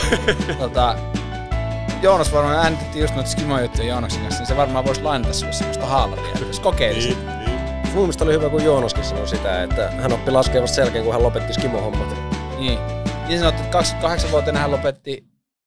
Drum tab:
CC |----------------|----------------|----------------|x---------------|
HH |----p-------p---|----p-------p---|----p-------p---|----p-------p---|
SD |o-o-o-o-o-o-o-o-|o-o-o-o-o-o-o-o-|o-o-o-o-o-o-o-o-|o-o-o-o-o-o-o-o-|
BD |o-------o-------|o-------o-------|o-------o-------|o-------o-------|

CC |----------------|----------------|----------------|----------------|
HH |----p-------p---|----p-------p---|----p-------p---|----p-------p---|
SD |o-o-o-ooo-o-o-o-|ooo-o-o-ooo-o-o-|o-o-o-o-ooo-o-oo|o-o-o-o-o-o-o-o-|
BD |o-------o-------|o-------o-------|o-------o-------|o-------o-------|

CC |----------------|----------------|
HH |----p-------p---|----p-------p---|
SD |o-o-o-o-o-o-o-o-|o-o-o-o-o-o-o-oo|
BD |o-------o-------|o-------o-------|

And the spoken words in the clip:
Tota, Joonas varmaan äänitettiin just noita skimojuttuja Joonaksen kanssa, niin se varmaan voisi lainata sulle semmoista haalaria, että jos kokeilisit. niin, niin. Mun mielestä oli hyvä, kun Joonaskin sanoi sitä, että hän oppi laskea vasta sen jälkeen, kun hän lopetti skimohommat. Niin. Niin sanoit, että 28-vuotiaana hän lopetti